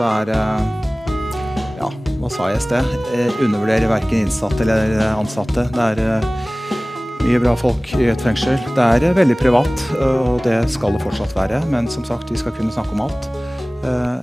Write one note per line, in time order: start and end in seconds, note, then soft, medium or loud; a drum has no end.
0.00 1.03 C#3 medium
0.00 1.03 B3 medium
0.00 1.04 E4 medium
0.00 1.04 D#5 medium
0.09 0.26 E4 medium
0.09 0.21 G#4 medium
0.09 closed hi-hat medium
0.33 0.54 C#3 medium
0.33 0.50 D#4 medium
0.33 0.85 F#4 medium
0.33 kick loud
0.33 closed hi-hat medium
0.58 0.79 G#1 loud
0.58 0.92 E4 medium
0.58 kick medium
0.58 closed hi-hat medium
0.83 0.93 C#2 medium
0.83 1.10 E4 medium
0.83 kick medium
0.83 closed hi-hat medium
1.05 1.69 C#2 medium
1.05 4.46 A#2 medium
1.05 4.46 C#3 medium
1.05 1.24 D#4 loud
1.05 4.47 F#4 medium
1.05 1.32 G#4 loud
1.05 4.47 D#5 medium
1.05 kick medium
1.05 closed hi-hat medium
1.32 1.78 F#4 medium
1.32 1.49 G#4 medium
1.32 snare soft
1.32 closed hi-hat medium
1.56 1.73 F#4 medium
1.56 snare loud
1.56 closed hi-hat medium
1.81 2.02 C#3 medium
1.81 1.98 E4 medium
1.81 closed hi-hat medium
2.06 2.26 C#2 medium
2.06 2.23 D#4 medium
2.06 kick loud
2.06 closed hi-hat medium
2.30 2.64 F#4 medium
2.30 2.57 G#4 medium
2.30 closed hi-hat medium
2.55 2.76 C#3 loud
2.55 2.81 A#4 loud
2.55 kick medium
2.55 closed hi-hat medium
2.79 3.00 C#2 medium
2.79 2.96 D#4 medium
2.79 3.30 B4 loud
2.79 kick medium
2.79 closed hi-hat medium
3.03 3.20 G#4 medium
3.03 closed hi-hat medium
3.28 3.45 F#4 medium
3.28 3.55 G#4 loud
3.28 snare loud
3.28 closed hi-hat medium
3.53 3.69 E4 medium
3.53 4.01 F#4 loud
3.53 closed hi-hat medium
3.77 3.98 C#3 medium
3.77 3.94 D#4 medium
3.77 kick loud
3.77 snare soft
3.77 closed hi-hat medium
4.01 4.23 F#2 medium
4.01 5.20 D#4 medium
4.01 4.35 F#4 medium
4.01 kick medium
4.01 closed hi-hat medium
4.26 4.37 C#2 medium
4.26 kick medium
4.26 closed hi-hat medium
4.49 5.13 C#2 medium
4.49 7.89 C#3 medium
4.49 7.89 A#3 medium
4.49 4.67 F#4 medium
4.49 7.90 F#4 medium
4.49 7.90 D#5 medium
4.49 kick loud
4.49 closed hi-hat medium
4.75 4.92 G#4 medium
4.75 snare soft
4.75 closed hi-hat medium
5.00 5.16 F#4 medium
5.00 snare medium
5.00 closed hi-hat medium
5.24 5.45 C#3 medium
5.24 5.41 E4 medium
5.24 snare soft
5.24 closed hi-hat medium
5.49 5.69 C#2 medium
5.49 5.66 D#4 medium
5.49 kick loud
5.49 closed hi-hat medium
5.73 5.84 D#4 medium
5.73 6.07 F#4 medium
5.73 closed hi-hat medium
5.97 6.18 C#3 medium
5.97 6.20 E4 medium
5.97 kick medium
5.97 closed hi-hat medium
6.22 6.43 C#2 medium
6.22 6.47 F#4 medium
6.22 6.39 F#4 medium
6.22 kick medium
6.22 closed hi-hat medium
6.46 7.19 G#4 loud
6.46 6.63 G#4 medium
6.46 closed hi-hat medium
6.71 6.88 F#4 medium
6.71 snare loud
6.71 closed hi-hat medium
6.95 7.12 E4 medium
6.95 closed hi-hat medium
7.19 7.41 C#3 medium
7.19 7.37 D#4 medium
7.19 7.42 G#4 medium
7.19 kick loud
7.19 snare soft
7.19 closed hi-hat medium
7.44 7.65 A#1 loud
7.44 7.78 F#4 medium
7.44 7.67 A#4 medium
7.44 kick medium
7.44 closed hi-hat medium
7.69 7.79 C#2 medium
7.69 kick medium
7.69 closed hi-hat medium
7.92 8.55 C#2 loud
7.92 11.32 B3 medium
7.92 8.10 D#4 medium
7.92 11.32 F#4 medium
7.92 11.33 G#4 medium
7.92 kick loud
7.92 closed hi-hat medium
8.17 8.34 G#4 medium
8.17 snare soft
8.17 closed hi-hat medium
8.41 8.68 F#4 medium
8.41 8.59 F#4 medium
8.41 snare loud
8.41 closed hi-hat medium
8.66 8.87 C#3 loud
8.66 8.83 E4 medium
8.66 8.92 G#4 medium
8.66 closed hi-hat medium
8.91 9.12 C#2 loud
8.91 9.08 D#4 medium
8.91 9.41 A#4 medium
8.91 kick loud
8.91 closed hi-hat medium
9.16 9.49 F#4 medium
9.16 closed hi-hat medium
9.40 9.61 C#3 loud
9.40 9.67 B4 loud
9.40 kick medium
9.40 closed hi-hat medium
9.64 9.85 C#2 medium
9.64 9.81 D#4 medium
9.64 9.90 A#4 loud
9.64 kick loud
9.64 closed hi-hat medium
9.88 10.15 G#4 medium
9.88 10.06 G#4 medium
9.88 high tom medium
10.02 kick medium
10.13 10.63 F#4 medium
10.13 10.31 F#4 medium
10.26 kick medium
10.38 10.55 E4 medium
10.38 mid tom medium
10.63 10.84 C#3 medium
10.63 10.80 D#4 medium
10.63 kick loud
10.75 mid tom medium
10.87 11.08 D#2 medium
10.87 11.21 F#4 medium
10.87 11.10 G#5 medium
11.00 floor tom medium
11.11 11.22 C#2 medium
11.11 11.35 C#5 medium
11.11 snare loud
11.24 kick medium
11.37 13.06 C#2 medium
11.37 11.63 B3 medium
11.37 11.53 E4 medium
11.37 kick medium
11.37 closed hi-hat medium
11.61 11.87 C#4 medium
11.61 11.78 G#4 medium
11.61 closed hi-hat soft
11.86 12.35 D#4 medium
11.86 12.03 F#4 medium
11.86 closed hi-hat medium
12.10 12.27 E4 medium
12.10 closed hi-hat soft
12.35 12.52 D#4 medium
12.35 13.11 D#4 medium
12.35 kick medium
12.35 closed hi-hat medium
12.60 12.93 E3 medium
12.60 closed hi-hat soft
12.84 kick medium
12.84 closed hi-hat soft
13.09 14.07 C#2 medium
13.09 13.61 C#4 medium
13.09 13.26 E4 medium
13.09 kick medium
13.09 closed hi-hat medium
13.33 13.51 G#4 medium
13.33 closed hi-hat soft
13.58 14.07 G#3 medium
13.58 13.75 F#4 medium
13.58 closed hi-hat medium
13.83 14.00 E4 medium
13.83 closed hi-hat soft